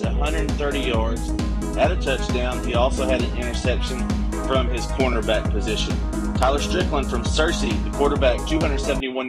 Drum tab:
HH |x-oxx-oxx-oxx-ox|x-oxx-oxx-oxx-ox|x-oxx-oxx-oxx-ox|x-oxx-oxx-oxx-ox|
SD |----o-------o---|----o-------o---|----o-------o---|----o-------o---|
BD |o---o---o---o---|o---o---o---o---|o---o---o---o---|o---o---o---o---|

HH |x-oxx-oxx-oxx-ox|
SD |----o-------o---|
BD |o---o---o---o---|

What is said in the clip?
130 yards, had a touchdown. He also had an interception from his cornerback position. Tyler Strickland from Searcy, the quarterback, 271